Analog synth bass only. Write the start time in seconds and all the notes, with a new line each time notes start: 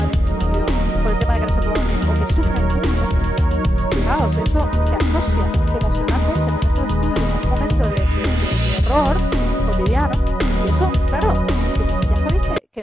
0.13 D#1
0.40 D#1
0.67 D#1
0.94 D#1
1.21 D#2
1.48 D#1
1.75 D#1
2.02 D#2
2.30 D#1
2.57 D#1
2.84 D#1
3.11 D#1
3.38 D#2
3.65 D#1
3.92 D#1
4.19 D#2
4.46 D#1
4.73 D#1
5.00 D#1
5.27 D#1
5.54 D#2
5.81 D#1
6.08 D#1
6.35 D#2
6.62 D#1
6.89 D#1
7.16 D#1
7.43 D#1
7.70 D#2
7.97 D#1
8.24 D#1
8.51 A#1
8.78 D#1
9.05 D#1
9.32 D#1
9.59 D#1
9.86 D#2
10.13 D#1
10.41 D#1
10.67 D#2
10.94 D#1
11.22 D#1
11.48 D#1
11.75 D#1
12.02 D#2
12.29 D#1